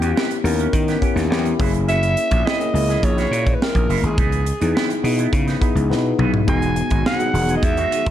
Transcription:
Already playing: alto saxophone G4
0.01 slap bass E2, tine electric piano B3 C#4 E4 G4, clean electric guitar B3 C#4 G4, closed hi-hat
0.16 clean electric guitar B3 C#4 A#4, snare
0.30 muted clean electric guitar stroke, closed hi-hat
0.44 slap bass D#2, tine electric piano B3 C#4 E4 A#4, muted clean electric guitar stroke, open hi-hat
0.59 clean electric guitar B3 C#4 A#4, closed hi-hat
0.73 slap bass D#3, muted clean electric guitar stroke, kick, closed hi-hat
0.88 clean electric guitar B3 C#4 G4, snare, closed hi-hat
1.01 tine electric piano B3 C#4 E4 G4, clean electric guitar B3 C#4 G4, kick, closed hi-hat
1.16 slap bass D#2, muted clean electric guitar stroke, snare, closed hi-hat
1.30 slap bass E2, tine electric piano B3 C#4 E4 G4, snare
1.45 muted clean electric guitar stroke, closed hi-hat
1.59 slap bass F#1, tine electric piano A#3 C#4 E4 G#4, clean electric guitar A#3 E4 F#4, kick, open hi-hat
1.74 muted clean electric guitar stroke, closed hi-hat
1.88 clean electric guitar A#3 E4 F#4, alto saxophone E5, closed hi-hat
2.03 closed hi-hat
2.17 closed hi-hat
2.31 slap bass A#1, clean electric guitar A#3 E4 F#4, kick, closed hi-hat
2.45 clean electric guitar A#3 E4 G#4, alto saxophone D#5, snare
2.60 tine electric piano A#3 C#4 E4 G#4, muted clean electric guitar stroke, closed hi-hat
2.74 slap bass C#2, tine electric piano A#3 C#4 E4 G#4, muted clean electric guitar stroke, open hi-hat
2.89 clean electric guitar A#3 E4 G#4, snare, closed hi-hat
3.03 slap bass A#1, alto saxophone C#5, muted clean electric guitar stroke, kick, closed hi-hat
3.17 clean electric guitar A#3 E4 F#4, snare, closed hi-hat
3.31 slap bass A#2, clean electric guitar A#3 E4 F#4, closed hi-hat
3.46 muted clean electric guitar stroke, kick, closed hi-hat
3.54 alto saxophone B4
3.62 alto saxophone A#4, snare
3.75 slap bass A#1, muted clean electric guitar stroke, kick, closed hi-hat
3.89 slap bass F#1, clean electric guitar A#3 E4 F#4, open hi-hat
4.03 slap bass G#1, alto saxophone G#4, muted clean electric guitar stroke, closed hi-hat
4.18 slap bass C#2, clean electric guitar E3 B3 D#4, kick, closed hi-hat
4.32 closed hi-hat
4.46 muted clean electric guitar stroke, closed hi-hat
4.60 slap bass E2, clean electric guitar E3 B3 D#4, tine electric piano B3 D#4 E4 G#4, closed hi-hat
4.74 clean electric guitar E3 B3 E4, snare
4.89 muted clean electric guitar stroke, closed hi-hat
5.03 slap bass B2, tine electric piano B3 D#4 E4 G#4, muted clean electric guitar stroke, open hi-hat
5.18 clean electric guitar E3 B3 E4, closed hi-hat
5.33 slap bass C#3, kick, closed hi-hat
5.47 clean electric guitar E3 B3 D#4, snare, closed hi-hat
5.61 clean electric guitar E3 B3 D#4, tine electric piano B3 D#4 E4 G#4, kick, closed hi-hat
5.75 slap bass C#2, muted clean electric guitar stroke, closed hi-hat
5.89 slap bass B2, tine electric piano B3 D#4 E4 B4, muted clean electric guitar stroke, snare
6.04 muted clean electric guitar stroke
6.18 slap bass B1, clean electric guitar E3 B3 D#4, mid tom
6.33 muted clean electric guitar stroke, floor tom
6.47 slap bass E1, string section B2 F#3 G#3, clean electric guitar G#3 D#4 F#4, tine electric piano B3 D#4 F#4 G#4, alto saxophone G#5, kick, closed hi-hat
6.62 closed hi-hat
6.76 muted clean electric guitar stroke, closed hi-hat
6.90 slap bass G#1, clean electric guitar G#3 D#4 F#4, kick, closed hi-hat
7.05 clean electric guitar G#3 D#4 G#4, alto saxophone F#5, snare
7.19 tine electric piano B3 D#4 F#4 G#4, muted clean electric guitar stroke, closed hi-hat
7.33 slap bass E1, tine electric piano D#3 B3 F#4 G#4, muted clean electric guitar stroke, open hi-hat
7.48 clean electric guitar G#3 D#4 G#4, closed hi-hat
7.57 alto saxophone D#5
7.62 slap bass E2, alto saxophone E5, muted clean electric guitar stroke, kick, closed hi-hat
7.77 clean electric guitar G#3 D#4 F#4, closed hi-hat
7.91 clean electric guitar G#3 D#4 F#4, closed hi-hat
8.06 slap bass E1, muted clean electric guitar stroke, kick, closed hi-hat

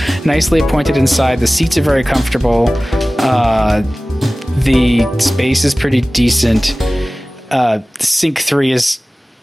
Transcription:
Already playing: analog synth pad E3 G#3 B3 F#4
0.07 analog synth bass F#2, snare, clap, tambourine
0.22 closed hi-hat
0.33 analog synth bass C#2, closed hi-hat
0.48 analog synth bass E1, kick, closed hi-hat
0.59 analog synth bass F#1, analog polysynth E4 G#4 B4 C#5, kick, closed hi-hat
0.73 closed hi-hat
0.85 analog polysynth E4 G#4 B4 E5, kick, closed hi-hat
0.99 analog synth bass F#2, closed hi-hat
1.11 analog synth bass D#2, snare, clap, tambourine
1.25 closed hi-hat
1.37 analog synth bass C#2, open hi-hat
1.52 closed hi-hat
1.63 analog synth bass F#2, kick, closed hi-hat
1.77 analog synth bass F#2, closed hi-hat
1.89 kick, closed hi-hat
2.03 analog synth bass F#1, closed hi-hat
2.14 analog synth bass A#1, snare, clap, tambourine
2.29 closed hi-hat
2.40 analog synth bass F#1, kick, closed hi-hat
2.55 closed hi-hat
2.66 analog synth bass A1, analog synth pad D3 A3 B3 G4, analog polysynth E4 G4 B4 D5, kick, closed hi-hat
2.80 closed hi-hat
2.92 analog synth bass A1, analog polysynth E4 G4 B4 D5, kick, closed hi-hat
3.06 closed hi-hat
3.18 analog synth bass A2, snare, clap, tambourine
3.32 analog synth bass A2, closed hi-hat
3.44 kick, open hi-hat
3.58 analog synth bass A1, closed hi-hat
3.70 kick, closed hi-hat
3.84 analog synth bass C#2, closed hi-hat
3.97 closed hi-hat
4.09 analog synth bass D2, closed hi-hat
4.21 analog synth bass A2, snare, clap, tambourine
4.36 closed hi-hat
4.48 analog synth bass E2, closed hi-hat
4.62 analog synth bass G1, kick, closed hi-hat
4.73 analog synth bass A1, analog polysynth E4 G4 B4 D5, kick, closed hi-hat
4.88 closed hi-hat
4.98 analog polysynth E4 G4 B4 D5, kick, closed hi-hat
5.13 analog synth bass A2, closed hi-hat
5.25 analog synth bass F#2, snare, clap, tambourine
5.39 closed hi-hat
5.51 analog synth bass E2, open hi-hat
5.65 closed hi-hat
5.77 analog synth bass A2, kick, closed hi-hat
5.91 analog synth bass A2, closed hi-hat
6.03 kick, closed hi-hat
6.16 analog synth bass A1, closed hi-hat
6.28 analog synth bass D2, snare, tambourine
6.43 snare
6.54 analog synth bass E1, snare
6.68 snare
6.80 analog synth bass F#1, analog synth pad C#3 F#3 A#3 F#4, analog polysynth C#4 F#4 A#4 C#5, kick, crash, tambourine

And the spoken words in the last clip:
nicely appointed inside. The seats are very comfortable. Uh, the space is pretty decent. Uh, Sync three is.